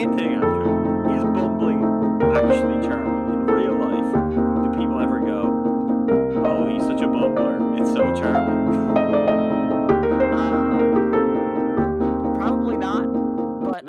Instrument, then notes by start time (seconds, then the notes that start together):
felt piano
Already playing: A#3 C4 D#4 A4 A#4 C5
0.04 A#3 C4 D#4
0.23 A#3 C4 D#4
0.42 F2 A4
0.65 A3 C4 D#4
0.84 A3 C4 D#4
1.04 A3 C4 D#4
1.23 A3 C4 D#4
1.41 A3 C4 D#4
1.61 A3 C4 D#4
1.81 A3 C4 D#4
2.01 A3 C4 D#4
2.20 D#2 A#4
2.36 D5
2.42 A#3 C4 D#4
2.50 C5
2.62 A#3 C4 D#4
2.83 A#3 C4 D#4
3.05 A#3 C4 D#4
3.27 A#3 C4 D#4
3.48 A#3 C4 D#4 A4
3.70 A#3 C4 D#4
3.92 A#3 C4 D#4
4.13 D#2 G4
4.36 A#3 C4 D#4
4.55 A#3 C4 D#4
4.77 A#3 C4 D#4
4.99 A#3 C4 D#4
5.21 A#3 C4 D#4
5.43 A#3 C4 D#4
5.64 A#3 C4 D#4
5.88 A#3 C4 D#4
6.08 C2 A#4
6.35 A#3 C4 D#4
6.45 D#5
6.58 A#3 C4 D#4
6.78 A#3 C4 D#4
6.99 A#3 C4 D#4
7.18 A#3 C4 D#4
7.22 C5
7.36 A#3 C4 D#4 D5
7.59 A#3 C4 D#4
7.79 A#3 C4 D#4
7.99 F2 C5
8.24 A3 C4 D#4
8.35 F5
8.47 A3 C4 D#4
8.66 A3 C4 D#4
8.88 A3 C4 D#4
8.96 D#5
9.09 A3 C4 D#4
9.13 D5
9.28 A3 C4 D#4 D#5
9.50 A3 C4 D#4
9.70 A3 C4 D#4
9.89 D#2 G4
10.03 A#4
10.10 A#3 C4 D#4
10.20 C5
10.31 A#3 C4 D#4
10.52 A#3 C4 D#4
10.72 A#3 C4 D#4
10.79 A#4
10.92 A#3 C4 D#4 G4
11.13 A#3 C4 D#4 A4
11.34 A#3 C4 D#4
11.55 A#3 C4 D#4
11.77 D#2 G4
12.00 A#3 C4 D#4
12.23 A#3 C4 D#4
12.45 A#3 C4 D#4
12.71 A#3 C4 D#4
12.93 A#3 C4 D#4
13.14 A#3 C4 D#4
13.37 A#3 C4 D#4
13.61 A#3 C4 D#4